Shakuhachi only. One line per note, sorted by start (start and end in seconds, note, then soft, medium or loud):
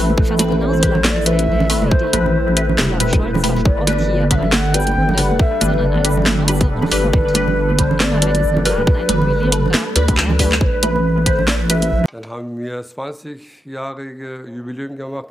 0.61 1.06 C5 medium
0.61 0.66 D5 medium
1.04 1.27 D5 loud
1.26 1.92 E5 loud
1.91 2.78 C5 medium
3.66 4.27 D5 medium
4.31 4.36 F#5 medium
4.35 4.54 E5 loud
4.52 4.76 F#5 loud
4.74 5.20 G5 loud
5.18 5.39 F#5 loud
5.40 5.80 E5 loud
5.83 6.23 D5 medium
5.83 5.88 E5 medium
7.14 7.81 B4 loud
7.79 8.00 C5 loud
8.01 8.67 D5 loud
8.66 8.81 A#4 loud
8.81 10.18 B4 loud
10.61 10.66 C5 medium
10.65 11.28 B4 medium
11.27 11.48 C5 medium
11.49 11.55 D5 loud
11.70 12.06 E5 loud